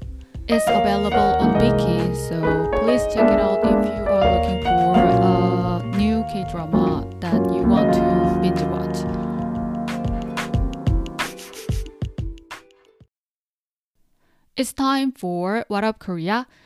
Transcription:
0.52 D#5
0.66 D#2 A#4 C#5 F5
1.12 A#4 C#5 F#5
1.41 E3 G#3 A#3 D#4
1.55 C2 G#4 A#4 D#5
2.29 muted upright bass stroke
2.43 F2 D#4 G#4 B4
2.73 C#5
2.88 D#5
3.17 G#3 A#3 B3 D4 G#4 A#4 E5, muted upright bass stroke
3.33 E2
3.62 G#3 A#3 B3 D4
4.06 D5
4.21 D#2 A#4 C#5 F5
4.65 F#5
4.94 C#2 F#3 A#3 C#4 F4 A#4 C#5 F5
5.10 A#1
5.83 A#2
5.98 D#2
6.57 F2
6.72 E2 F#3 A#3 C#4 F4
6.87 F#2
7.32 F#3 A#3 C#4 F4
7.46 F2
7.61 D2 D#2
7.72 D#2 C#3
7.77 F#3 D#5
7.88 F4

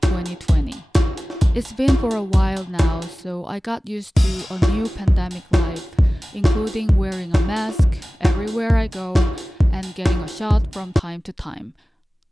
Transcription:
0.03 kick, snare, closed hi-hat
0.26 closed hi-hat
0.48 kick, closed hi-hat
0.72 closed hi-hat
0.95 kick, snare, closed hi-hat
1.17 closed hi-hat
1.30 snare
1.41 kick, closed hi-hat
1.65 closed hi-hat
1.88 kick, snare, closed hi-hat
2.11 closed hi-hat
2.33 kick, closed hi-hat
2.57 closed hi-hat
2.79 kick, snare, closed hi-hat
3.02 closed hi-hat
4.17 kick, crash
4.39 open hi-hat
4.62 kick, snare
4.85 open hi-hat
5.08 kick
5.31 open hi-hat
5.53 kick, snare
5.76 open hi-hat
5.99 kick
6.22 open hi-hat
6.44 kick, snare
6.67 open hi-hat
6.89 kick
7.12 open hi-hat
7.34 kick, snare
7.56 open hi-hat
7.69 snare
7.79 kick
8.02 open hi-hat
8.25 kick, snare
8.47 open hi-hat
8.70 kick
8.92 open hi-hat
9.15 kick, snare
9.38 open hi-hat
9.60 kick
9.83 open hi-hat
10.06 kick, snare
10.28 open hi-hat
10.51 kick
10.73 open hi-hat
10.96 kick, snare

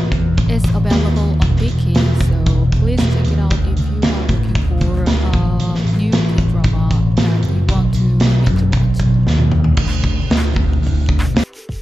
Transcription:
Already playing: A1
0.11 E2, kick, closed hi-hat
0.38 A1, kick, closed hi-hat
0.64 A1, kick, closed hi-hat
0.90 D#2, snare, closed hi-hat
1.16 closed hi-hat
1.41 E1, kick, closed hi-hat
1.56 snare
1.68 E1, closed hi-hat
1.94 E1, snare, closed hi-hat
2.20 E1, kick, closed hi-hat
2.46 E1, kick, closed hi-hat
2.72 E1, kick, closed hi-hat
2.98 E1, snare, closed hi-hat
3.25 D#2, closed hi-hat
3.50 D2, kick, closed hi-hat
3.77 D2, closed hi-hat
4.02 D2, snare, closed hi-hat
4.29 A2, kick, closed hi-hat
4.55 D2, kick, closed hi-hat
4.81 D2, kick, closed hi-hat
5.06 D2, snare, closed hi-hat
5.33 A1, kick, closed hi-hat
5.60 A1, closed hi-hat
5.75 snare
5.86 A1, closed hi-hat
6.12 A1, snare, closed hi-hat
6.38 A1, kick, closed hi-hat
6.64 A1, kick, closed hi-hat
6.90 A1, kick, closed hi-hat
7.17 A1, snare, closed hi-hat
7.43 F#1, closed hi-hat
7.68 B1, kick, closed hi-hat
7.95 B1, closed hi-hat
8.20 B1, snare, closed hi-hat
8.46 F#2, kick, closed hi-hat
8.72 B1, kick, closed hi-hat
8.99 B1, kick, closed hi-hat
9.26 D#2, snare
9.39 high tom
9.52 mid tom
9.64 floor tom
9.77 D2, kick, crash
10.04 kick
10.30 D2, snare, open hi-hat
10.56 D2, kick
10.82 D2, open hi-hat
11.09 kick
11.35 D2, snare, open hi-hat

